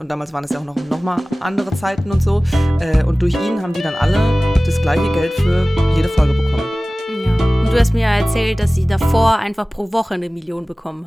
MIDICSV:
0, 0, Header, 1, 6, 480
1, 0, Start_track
1, 0, Tempo, 811249
1, 1256, Time_signature, 4, 2, 24, 8
1, 5516, End_track
2, 0, Start_track
2, 0, Title_t, "Lead electric guitar"
2, 0, Program_c, 0, 29
2, 1980, Note_on_c, 0, 73, 91
2, 2044, Note_off_c, 0, 73, 0
2, 2224, Note_on_c, 0, 74, 96
2, 2463, Note_off_c, 0, 74, 0
2, 2465, Note_on_c, 0, 71, 104
2, 3184, Note_on_c, 0, 69, 78
2, 3202, Note_off_c, 0, 71, 0
2, 4596, Note_off_c, 0, 69, 0
2, 5516, End_track
3, 0, Start_track
3, 0, Title_t, "Clean electric guitar"
3, 0, Program_c, 1, 27
3, 1494, Note_on_c, 1, 62, 82
3, 1498, Note_on_c, 1, 67, 78
3, 1501, Note_on_c, 1, 71, 81
3, 1504, Note_on_c, 1, 76, 96
3, 1621, Note_off_c, 1, 62, 0
3, 1623, Note_off_c, 1, 67, 0
3, 1625, Note_off_c, 1, 71, 0
3, 1626, Note_off_c, 1, 76, 0
3, 1973, Note_on_c, 1, 62, 71
3, 1978, Note_on_c, 1, 67, 79
3, 1979, Note_on_c, 1, 71, 88
3, 1982, Note_on_c, 1, 76, 78
3, 2101, Note_off_c, 1, 62, 0
3, 2103, Note_off_c, 1, 67, 0
3, 2104, Note_off_c, 1, 71, 0
3, 2105, Note_off_c, 1, 76, 0
3, 2454, Note_on_c, 1, 62, 72
3, 2457, Note_on_c, 1, 67, 77
3, 2460, Note_on_c, 1, 71, 84
3, 2462, Note_on_c, 1, 76, 86
3, 2581, Note_off_c, 1, 62, 0
3, 2583, Note_off_c, 1, 67, 0
3, 2584, Note_off_c, 1, 71, 0
3, 2585, Note_off_c, 1, 76, 0
3, 2606, Note_on_c, 1, 76, 63
3, 2611, Note_on_c, 1, 71, 64
3, 2614, Note_on_c, 1, 67, 58
3, 2616, Note_on_c, 1, 62, 55
3, 2664, Note_off_c, 1, 76, 0
3, 2667, Note_off_c, 1, 71, 0
3, 2668, Note_off_c, 1, 67, 0
3, 2669, Note_off_c, 1, 62, 0
3, 2937, Note_on_c, 1, 62, 83
3, 2939, Note_on_c, 1, 67, 81
3, 2941, Note_on_c, 1, 71, 94
3, 2945, Note_on_c, 1, 76, 91
3, 3062, Note_off_c, 1, 62, 0
3, 3064, Note_off_c, 1, 67, 0
3, 3065, Note_off_c, 1, 71, 0
3, 3067, Note_off_c, 1, 76, 0
3, 3413, Note_on_c, 1, 64, 83
3, 3416, Note_on_c, 1, 69, 82
3, 3421, Note_on_c, 1, 73, 87
3, 3423, Note_on_c, 1, 76, 80
3, 3541, Note_off_c, 1, 64, 0
3, 3542, Note_off_c, 1, 69, 0
3, 3545, Note_off_c, 1, 73, 0
3, 3545, Note_off_c, 1, 76, 0
3, 3891, Note_on_c, 1, 64, 71
3, 3894, Note_on_c, 1, 69, 75
3, 3898, Note_on_c, 1, 73, 80
3, 3899, Note_on_c, 1, 76, 83
3, 4020, Note_off_c, 1, 64, 0
3, 4021, Note_off_c, 1, 69, 0
3, 4023, Note_off_c, 1, 73, 0
3, 4024, Note_off_c, 1, 76, 0
3, 4374, Note_on_c, 1, 64, 74
3, 4376, Note_on_c, 1, 67, 81
3, 4379, Note_on_c, 1, 73, 77
3, 4383, Note_on_c, 1, 76, 77
3, 4501, Note_off_c, 1, 64, 0
3, 4502, Note_off_c, 1, 67, 0
3, 4504, Note_off_c, 1, 73, 0
3, 4506, Note_off_c, 1, 76, 0
3, 4528, Note_on_c, 1, 76, 61
3, 4531, Note_on_c, 1, 73, 53
3, 4535, Note_on_c, 1, 67, 50
3, 4536, Note_on_c, 1, 64, 48
3, 4584, Note_off_c, 1, 76, 0
3, 4586, Note_off_c, 1, 73, 0
3, 4588, Note_off_c, 1, 67, 0
3, 4589, Note_off_c, 1, 64, 0
3, 4852, Note_on_c, 1, 64, 87
3, 4856, Note_on_c, 1, 67, 86
3, 4860, Note_on_c, 1, 73, 91
3, 4861, Note_on_c, 1, 76, 96
3, 4980, Note_off_c, 1, 64, 0
3, 4982, Note_off_c, 1, 67, 0
3, 4984, Note_off_c, 1, 73, 0
3, 4985, Note_off_c, 1, 76, 0
3, 5330, Note_on_c, 1, 62, 81
3, 5333, Note_on_c, 1, 67, 88
3, 5335, Note_on_c, 1, 71, 83
3, 5337, Note_on_c, 1, 76, 96
3, 5459, Note_off_c, 1, 62, 0
3, 5460, Note_off_c, 1, 67, 0
3, 5461, Note_off_c, 1, 71, 0
3, 5463, Note_off_c, 1, 76, 0
3, 5516, End_track
4, 0, Start_track
4, 0, Title_t, "Fingered electric bass"
4, 0, Program_c, 2, 33
4, 1263, Note_on_c, 2, 28, 100
4, 1489, Note_off_c, 2, 28, 0
4, 1503, Note_on_c, 2, 28, 95
4, 1645, Note_off_c, 2, 28, 0
4, 1742, Note_on_c, 2, 35, 101
4, 1968, Note_off_c, 2, 35, 0
4, 2376, Note_on_c, 2, 31, 70
4, 2456, Note_off_c, 2, 31, 0
4, 2465, Note_on_c, 2, 31, 86
4, 2690, Note_off_c, 2, 31, 0
4, 2698, Note_on_c, 2, 28, 100
4, 3072, Note_off_c, 2, 28, 0
4, 3184, Note_on_c, 2, 30, 96
4, 3409, Note_off_c, 2, 30, 0
4, 3422, Note_on_c, 2, 30, 111
4, 3565, Note_off_c, 2, 30, 0
4, 3659, Note_on_c, 2, 37, 90
4, 3887, Note_off_c, 2, 37, 0
4, 4296, Note_on_c, 2, 33, 82
4, 4376, Note_off_c, 2, 33, 0
4, 4381, Note_on_c, 2, 35, 83
4, 4608, Note_off_c, 2, 35, 0
4, 4616, Note_on_c, 2, 33, 95
4, 5074, Note_off_c, 2, 33, 0
4, 5102, Note_on_c, 2, 28, 99
4, 5328, Note_off_c, 2, 28, 0
4, 5343, Note_on_c, 2, 28, 91
4, 5485, Note_off_c, 2, 28, 0
4, 5516, End_track
5, 0, Start_track
5, 0, Title_t, "Muted clean electric guitar strokes"
5, 3087, Note_on_c, 9, 29, 43
5, 3146, Note_off_c, 9, 29, 0
5, 5516, End_track
6, 0, Start_track
6, 0, Title_t, "Drums"
6, 299, Note_on_c, 9, 38, 68
6, 358, Note_off_c, 9, 38, 0
6, 452, Note_on_c, 9, 38, 65
6, 512, Note_off_c, 9, 38, 0
6, 540, Note_on_c, 9, 38, 80
6, 599, Note_off_c, 9, 38, 0
6, 694, Note_on_c, 9, 38, 79
6, 754, Note_off_c, 9, 38, 0
6, 781, Note_on_c, 9, 38, 77
6, 841, Note_off_c, 9, 38, 0
6, 934, Note_on_c, 9, 38, 86
6, 993, Note_off_c, 9, 38, 0
6, 1018, Note_on_c, 9, 45, 104
6, 1077, Note_off_c, 9, 45, 0
6, 1171, Note_on_c, 9, 45, 94
6, 1230, Note_off_c, 9, 45, 0
6, 1257, Note_on_c, 9, 42, 82
6, 1316, Note_off_c, 9, 42, 0
6, 1501, Note_on_c, 9, 42, 67
6, 1560, Note_off_c, 9, 42, 0
6, 1651, Note_on_c, 9, 42, 47
6, 1710, Note_off_c, 9, 42, 0
6, 1737, Note_on_c, 9, 42, 90
6, 1738, Note_on_c, 9, 36, 105
6, 1743, Note_on_c, 9, 37, 118
6, 1796, Note_off_c, 9, 42, 0
6, 1797, Note_off_c, 9, 36, 0
6, 1802, Note_off_c, 9, 37, 0
6, 1979, Note_on_c, 9, 42, 67
6, 2039, Note_off_c, 9, 42, 0
6, 2131, Note_on_c, 9, 42, 45
6, 2190, Note_off_c, 9, 42, 0
6, 2215, Note_on_c, 9, 42, 88
6, 2274, Note_off_c, 9, 42, 0
6, 2454, Note_on_c, 9, 42, 70
6, 2513, Note_off_c, 9, 42, 0
6, 2614, Note_on_c, 9, 42, 55
6, 2673, Note_off_c, 9, 42, 0
6, 2693, Note_on_c, 9, 42, 77
6, 2696, Note_on_c, 9, 36, 101
6, 2700, Note_on_c, 9, 37, 114
6, 2752, Note_off_c, 9, 42, 0
6, 2755, Note_off_c, 9, 36, 0
6, 2759, Note_off_c, 9, 37, 0
6, 2935, Note_on_c, 9, 42, 76
6, 2994, Note_off_c, 9, 42, 0
6, 3093, Note_on_c, 9, 42, 47
6, 3152, Note_off_c, 9, 42, 0
6, 3176, Note_on_c, 9, 42, 82
6, 3236, Note_off_c, 9, 42, 0
6, 3421, Note_on_c, 9, 42, 73
6, 3480, Note_off_c, 9, 42, 0
6, 3570, Note_on_c, 9, 42, 51
6, 3630, Note_off_c, 9, 42, 0
6, 3654, Note_on_c, 9, 42, 100
6, 3656, Note_on_c, 9, 36, 105
6, 3660, Note_on_c, 9, 37, 110
6, 3713, Note_off_c, 9, 42, 0
6, 3716, Note_off_c, 9, 36, 0
6, 3719, Note_off_c, 9, 37, 0
6, 3894, Note_on_c, 9, 37, 58
6, 3896, Note_on_c, 9, 42, 70
6, 3953, Note_off_c, 9, 37, 0
6, 3956, Note_off_c, 9, 42, 0
6, 4048, Note_on_c, 9, 42, 47
6, 4107, Note_off_c, 9, 42, 0
6, 4133, Note_on_c, 9, 42, 89
6, 4193, Note_off_c, 9, 42, 0
6, 4372, Note_on_c, 9, 42, 76
6, 4432, Note_off_c, 9, 42, 0
6, 4533, Note_on_c, 9, 42, 59
6, 4592, Note_off_c, 9, 42, 0
6, 4611, Note_on_c, 9, 42, 75
6, 4614, Note_on_c, 9, 36, 98
6, 4618, Note_on_c, 9, 37, 104
6, 4670, Note_off_c, 9, 42, 0
6, 4673, Note_off_c, 9, 36, 0
6, 4677, Note_off_c, 9, 37, 0
6, 4852, Note_on_c, 9, 42, 81
6, 4911, Note_off_c, 9, 42, 0
6, 5010, Note_on_c, 9, 42, 45
6, 5069, Note_off_c, 9, 42, 0
6, 5094, Note_on_c, 9, 42, 80
6, 5154, Note_off_c, 9, 42, 0
6, 5340, Note_on_c, 9, 42, 72
6, 5399, Note_off_c, 9, 42, 0
6, 5489, Note_on_c, 9, 42, 54
6, 5516, Note_off_c, 9, 42, 0
6, 5516, End_track
0, 0, End_of_file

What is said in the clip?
Und damals waren es ja auch noch, noch mal andere Zeiten und so. Äh, und durch ihn haben die dann alle das gleiche Geld für jede Folge bekommen. Ja. Und du hast mir ja erzählt, dass sie davor einfach pro Woche eine Million bekommen